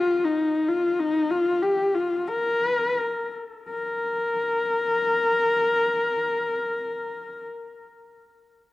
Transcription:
Already playing: F4
0.24 D#4
0.69 F4
1.00 D#4
1.31 F4
1.62 G4
1.95 F4
2.28 A#4
3.69 A#4

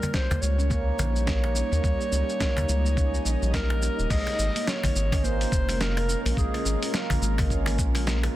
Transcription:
Already playing: D#4 G4 A#4 C#5
0.02 A#3, cajon bass, shaker
0.14 C5, kick, snare, shaker
0.31 D#2, cajon bass, cajon slap, shaker
0.41 C#2 C#5, shaker
0.58 C#4, shaker
0.70 A#3, kick, shaker
0.99 A#1, cajon bass, shaker
1.15 G3, shaker
1.27 A#3, kick, snare, shaker
1.44 cajon slap
1.55 C#4, shaker
1.72 D#2 A#3, shaker
1.83 D#2 G3 D#5, kick, shaker
2.00 A#3, shaker
2.12 C#2 C#4, shaker
2.29 shaker
2.40 A#3, kick, snare, shaker
2.57 D#2, cajon bass, cajon slap, shaker
2.68 C#2 G3, shaker
2.85 A#3, shaker
2.97 C#4, kick, shaker
3.14 shaker
3.25 A#1 A#3, shaker
3.42 A#1 G3, shaker
3.53 A#3 A#4, kick, snare, shaker
3.70 cajon slap
3.81 C#4, cajon slap, shaker
3.99 D#1, shaker
4.10 A#1 G#3 A#3 C#4 F4 A#4 D#5, kick, crash, shaker
4.27 cajon slap, open hi-hat
4.39 G#1, shaker
4.55 A#3, open hi-hat, shaker
4.68 C#5, snare, shaker
4.83 A#1, cajon bass, open hi-hat, shaker
4.95 G#1, shaker
5.12 C#4, kick, cajon bass, cajon slap, open hi-hat, shaker
5.24 A#3 C5, shaker
5.41 open hi-hat, shaker
5.52 F1, kick, shaker
5.69 G#3, cajon slap, open hi-hat, shaker
5.80 A#3 A#4, snare, shaker
5.97 cajon slap, open hi-hat
6.09 C#4, shaker
6.25 A#1 A#3, cajon slap, open hi-hat, shaker
6.37 A#1 G#3 G#4, kick, shaker
6.54 A#3, cajon slap, open hi-hat
6.65 G#1 C#4, shaker
6.83 open hi-hat, shaker
6.93 A#3 A#4, snare, shaker
7.10 A#1, cajon bass, open hi-hat, shaker
7.21 G#1 G#3, shaker
7.38 A#3, kick, cajon bass, cajon slap, open hi-hat, shaker
7.50 C#4, kick, shaker
7.66 cajon slap, open hi-hat, shaker
7.78 A#1 A#3, kick, shaker
7.95 G#3, cajon slap, open hi-hat, shaker
8.07 A#3, snare, shaker
8.23 cajon slap, open hi-hat

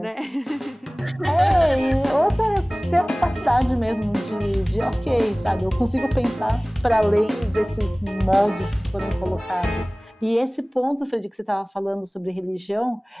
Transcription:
0.46 snare
0.61 snare
0.86 high tom
0.99 mid tom
1.25 floor tom
1.39 floor tom
1.51 F1 F3, kick, crash
1.65 closed hi-hat
1.77 D#4 G#4, closed hi-hat
1.91 G#1, kick, closed hi-hat
2.04 F3, snare
2.18 A3 D#4 G#4, closed hi-hat
2.30 A1 D#4 G#4, kick, open hi-hat
2.44 closed hi-hat
2.56 F1, kick, closed hi-hat
2.70 A3 D#4 G#4, snare, closed hi-hat
2.83 F2 F3, closed hi-hat
2.97 A3 D#4 G#4, closed hi-hat
3.09 F3 A3 D#4 G#4, snare
3.23 F2, kick
3.35 A3 D#4 G#4, closed hi-hat
3.49 G#1 D#4 G#4, closed hi-hat
3.61 F1 F3, kick, closed hi-hat
3.75 closed hi-hat
3.87 D#4 G#4, closed hi-hat
4.01 A1, closed hi-hat
4.14 F3, snare
4.28 A3 D#4 G#4, closed hi-hat
4.40 G#1 D#4 G#4, open hi-hat
4.54 kick, snare, closed hi-hat
4.66 A1, kick, closed hi-hat
4.80 A3 D#4 G#4, snare, closed hi-hat
4.93 F3, kick, closed hi-hat
5.06 F1 A3 D#4 G#4, closed hi-hat
5.19 D#4 G#4, snare
5.32 G#1 F3, closed hi-hat
5.45 F1 A3 D#4 G#4, closed hi-hat
5.59 G#1, closed hi-hat
5.71 F1 F3, kick, closed hi-hat
5.85 closed hi-hat
5.97 D#4 G#4, closed hi-hat
6.11 G#1, kick, closed hi-hat
6.24 F3, snare
6.37 A3 D#4 G#4
6.50 A1 D#4 G#4, kick, open hi-hat
6.64 snare, closed hi-hat
6.76 F1, kick, closed hi-hat
6.89 A3 D#4 G#4, snare, closed hi-hat
7.02 F2 F3, closed hi-hat
7.16 A3 D#4 G#4, closed hi-hat
7.29 F3, snare
7.42 F2, kick
7.54 A3 D#4 G#4, closed hi-hat
7.68 G#1 D#4 G#4, closed hi-hat
7.80 F1 F3, kick, closed hi-hat
7.94 closed hi-hat
8.06 D#4 G#4, closed hi-hat
8.20 A1, kick, closed hi-hat
8.33 F3, snare
8.47 A3 C4 D#4 G#4 A4, closed hi-hat
8.59 G#1 C4 D#4 G#4 A4, open hi-hat
8.73 kick, snare, closed hi-hat
8.85 A1, kick, closed hi-hat
8.99 A3 C4 D#4 G#4 A4, snare, closed hi-hat
9.11 F3, kick, closed hi-hat
9.25 F1 A3 D#4 G#4, closed hi-hat
9.37 C4 D#4 A4
9.63 F1 D#3 A3 C4 D#4 G#4 A4, kick, crash

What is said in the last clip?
né? É, ou você ter a capacidade mesmo de, de ok, sabe? Eu consigo pensar para além desses moldes que foram colocados. E esse ponto, Fred, que você estava falando sobre religião,